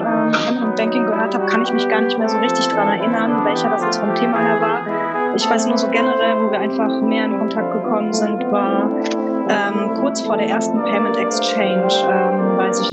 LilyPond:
<<
  \new Staff \with { instrumentName = "Trumpet" } { \time 4/4 \key a \minor \tempo 4 = 112 r1 | a'4. e'8 d'8 g'8 f'8 g'8 | gis'8 gis'8 e'8 gis'8 a'8 b'8 c''4 | r1 |
r1 | \key g \dorian d''4 f''4 g''4 d''4 | }
  \new Staff \with { instrumentName = "Flugelhorn" } { \time 4/4 \key a \minor dis'8 dis'8 b8 dis'8 e'8 fis'8 g'4 | c'4 d'8 c'8 b4 a4 | b8 r8 b4 c'4 e'8 e'8 | g'4 e'4 f'2 |
e'2. a'4 | \key g \dorian bes'4 c''2 bes'4 | }
  \new Staff \with { instrumentName = "Trombone" } { \time 4/4 \key a \minor dis8 r8 fis4 g4 b8 b8 | a8 f8 e4 d8 e8 f8 f8 | e8 e8 gis8 b8 a4 a4 | c'4. g8 f8 b8 a8 b8 |
c'8 d'8 c'8 g8 a4 a4 | \key g \dorian bes4 a8 g4. bes4 | }
  \new Staff \with { instrumentName = "Bass trombone" } { \clef bass \time 4/4 \key a \minor r1 | r1 | r1 | c8 a,8 g,8 c8 d8 g,8 a,8 f,8 |
a,4. e,8 c,8 f,8 e,8 f,8 | \key g \dorian g,4. e,8 d,8 g,8 f,8 g,8 | }
>>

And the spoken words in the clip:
ähm, und Banking gehört habe, kann ich mich gar nicht mehr so richtig dran erinnern, welcher das jetzt vom Thema her war. Ich weiß nur so generell, wo wir einfach mehr in Kontakt gekommen sind, war ähm, kurz vor der ersten Payment Exchange, ähm, weiß ich